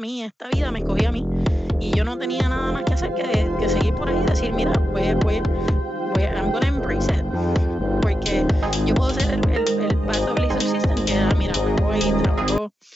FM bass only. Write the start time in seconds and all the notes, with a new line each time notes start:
0.53 F1
0.76 D#1
0.99 F1
1.46 F1
1.70 F1
2.53 F1
3.00 F1
3.34 F1
3.57 F1
4.04 F1
4.28 F1
4.51 D#1
4.74 F1
5.21 F1
5.45 F1
6.28 F1
6.75 F1
6.85 G1
7.32 F2
7.79 G1
8.03 G#1
8.26 D#1
8.49 G#1
8.96 G#1
9.20 G#1
10.03 G#1
10.50 G#1
10.84 G#1
11.07 G#1
11.54 G#1
11.78 G#1
12.01 D#1
12.24 G#1